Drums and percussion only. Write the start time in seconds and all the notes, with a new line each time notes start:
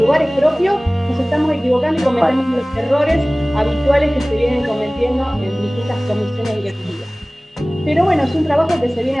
0.86 brush sweep
1.97 brush sweep, snare, hi-hat pedal
3.09 brush sweep, snare
4.20 brush sweep, snare, hi-hat pedal
5.33 brush sweep
6.45 brush sweep, snare, hi-hat pedal
7.56 brush sweep, snare
8.69 brush sweep, snare, hi-hat pedal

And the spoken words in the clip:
lugar es propio, nos estamos equivocando y cometemos los errores habituales que se vienen cometiendo en distintas comisiones directivas. Pero bueno, es un trabajo que se viene